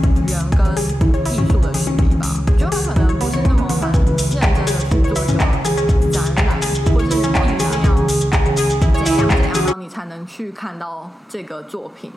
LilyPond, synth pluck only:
\new Staff \with { instrumentName = "Synth pluck" } { \time 4/4 \key e \major \tempo 4 = 123 cis'16 r8. gis'16 cis16 gis'16 r16 e'16 cis''16 e'16 cis'16 cis'16 cis16 gis'16 cis'16 | cis'16 r8. gis'16 cis16 gis'16 r16 e'16 cis''16 b16 cis''16 cis'16 b16 b16 e'16 | cis'16 r8. gis'16 cis16 gis'16 r16 e'16 cis''16 e'16 cis'16 cis'16 cis16 gis'16 cis'16 | cis'16 r8. gis'16 cis16 gis'16 r16 e'16 cis''16 e'16 cis'16 cis'16 cis16 gis'16 cis'16 |
cis'16 r8. gis'16 cis16 gis'16 r16 e'16 cis''16 e'16 cis'16 cis'16 cis16 gis'16 cis'16 | }